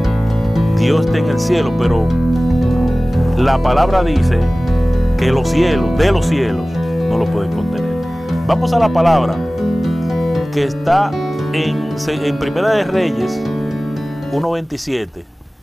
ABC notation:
X:1
M:4/4
L:1/16
Q:"Swing 16ths" 1/4=116
K:Emix
V:1 name="Steel-string acoustic guitar" clef=bass
[A,,E,B,CE]2 C2 E,2 B,2 A,,2 E2 E,2 E,,2 | E,,2 B,2 F,2 G,2 E,,2 E2 F,2 B,2 | E,,2 B,2 F,2 G,2 E,,2 E2 F,2 B,2 | E,,2 B,2 E,2 F2 E,,2 G,2 E,2 B,2 |
E,,2 B,2 E,2 F2 E,,2 G,2 E,2 B,2 | D,2 C2 A,2 F2 D,2 A,2 A,2 C2 | D,2 C2 A,2 F2 D,2 A,2 A,2 C2 |]
V:2 name="Upright bass" clef=bass
A,,,3 A,,, A,,,4 A,,,6 E,,,2- | E,,,3 E,,, E,,,4 E,,,8 | E,,,3 E,,, E,,,4 E,,,6 F,,,2 | z16 |
z16 | z16 | z16 |]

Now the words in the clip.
Dios está en el cielo, pero la palabra dice que los cielos, de los cielos, no lo pueden contener. Vamos a la palabra que está en, en Primera de Reyes 1.27.